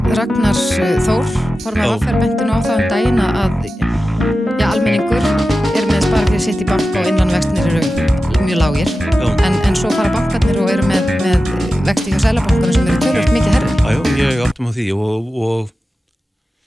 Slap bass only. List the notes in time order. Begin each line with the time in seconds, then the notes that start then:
0.04 E1
0.44 F#1
0.70 E2
0.97 E1
1.09 G#1
1.35 E1
1.61 muted slap bass stroke
1.75 E2
2.01 C#2
2.12 F#1
2.52 F#1
2.78 F#2
3.05 F#1
3.17 A#1
3.42 F1
3.81 A#1
3.94 G#1
4.08 A1
4.20 A#1
4.60 C2
4.86 A#2
5.11 A#1
5.23 C#2
5.49 G#1
5.89 D#2
6.01 F#1
6.16 G1
6.27 G#1
6.67 A#1
6.94 G#2
7.19 G#1
7.31 C#2
7.57 G#1
7.97 D#2
8.09 F1
8.23 D#1
8.35 E1
8.75 F#1
9.00 E2
9.27 E1
9.39 G#1
9.64 E1
10.04 B1
10.16 E1
10.30 F1
10.42 F#1
10.82 G#1
11.08 F#2
11.33 F#1
11.45 A#1
11.71 F#1
12.11 C#2
12.23 F#1
12.37 G1
12.49 G#1
12.89 A#1
13.14 G#2
13.40 G#1
13.53 C2
13.78 G#1
14.05 D#2
14.19 C2
14.44 A#1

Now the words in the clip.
Ragnar uh, Þór fórum að aðferð bentinu á það um daginn að já, almenningur er með spara fyrir sitt í banka og innlandavækstinir eru mjög lágir. En, en svo fara bankarnir og eru með, með vexti hjá sælabankarna sem eru tölvöld mikið herri Jájá, ég áttum á því og, og